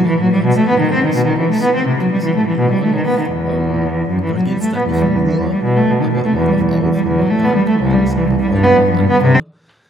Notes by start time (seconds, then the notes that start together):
0.07 E3
0.20 F#3
0.33 G3
0.45 B2
0.58 A3
0.68 B3
0.80 D#3
0.93 C4
1.05 D#3
1.15 B2
1.27 D#3
1.38 E3
1.51 A3
1.62 B3
1.75 C4
1.87 C3
2.00 F#3
2.12 G3
2.24 E3
2.36 A3
2.47 E3
2.59 B2
2.71 G3
2.84 A3
2.96 D#3
3.07 B3
3.20 D#3
3.33 E2
4.09 F#2
4.23 E3
4.36 F#3
4.48 G3
4.63 A3
4.76 B3
4.88 E2
5.02 G3
5.16 E2
5.29 E3
5.40 E2
5.53 G3
5.64 B2
5.77 A3
5.91 B2
6.02 D#3
6.13 B2
6.25 A3
6.36 E2
6.48 G3
6.60 E2
6.73 E3
6.83 E2
6.96 G3
7.07 E2
7.18 F#3
7.30 A3
7.44 B3
7.56 G3
7.68 A3
7.82 C2
7.94 G3
8.06 C2
8.18 E3
8.29 C2
8.42 G3
8.52 G2
8.64 B3
8.77 G2
8.88 F3
8.99 G2
9.11 B3
9.23 C3
9.35 C4